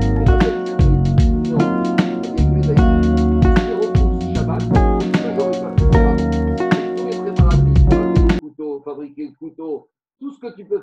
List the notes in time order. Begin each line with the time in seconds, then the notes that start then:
Already playing: G#1 F#3 A#3 C4 D#4 A#4 F5
0.01 closed hi-hat
0.26 F#4, kick, closed hi-hat
0.40 finger snap, snare, closed hi-hat
0.66 closed hi-hat
0.79 F#1, kick, closed hi-hat
1.05 closed hi-hat
1.18 D#2, kick, closed hi-hat
1.45 closed hi-hat
1.56 F#3 A#3 C4 D#4 F4, closed hi-hat
1.61 F4
1.85 closed hi-hat
1.98 finger snap, snare, closed hi-hat
2.24 closed hi-hat
2.38 D2, closed hi-hat
2.63 closed hi-hat
2.76 D#2 F#3 A#3 C#4 D#4 F#4, kick, closed hi-hat
2.81 F5
3.03 closed hi-hat
3.17 closed hi-hat
3.42 F#4, kick, closed hi-hat
3.56 finger snap, snare, closed hi-hat
3.82 closed hi-hat
3.95 F2, kick, closed hi-hat
4.21 closed hi-hat
4.35 A#1, closed hi-hat
4.60 closed hi-hat
4.71 F#3 A#3 C#4 D#4
4.75 F#4 G#4, kick, closed hi-hat
5.00 snare, closed hi-hat
5.14 D#5, finger snap, snare, closed hi-hat
5.37 C#5, closed hi-hat
5.53 closed hi-hat
5.78 D2 A#4, kick, closed hi-hat
5.90 D#2 F#3 A#3 C#4 D#4, kick, closed hi-hat
5.95 A#4 F5
6.18 closed hi-hat
6.32 closed hi-hat
6.58 F#4, closed hi-hat
6.71 finger snap, snare, closed hi-hat
6.97 closed hi-hat
7.12 closed hi-hat
7.36 C2, kick, closed hi-hat
7.51 C#2, closed hi-hat
7.76 kick, closed hi-hat
7.87 F#3 A#3 C#4 D#4, closed hi-hat
7.92 F4
8.16 kick, closed hi-hat
8.29 finger snap, snare, closed hi-hat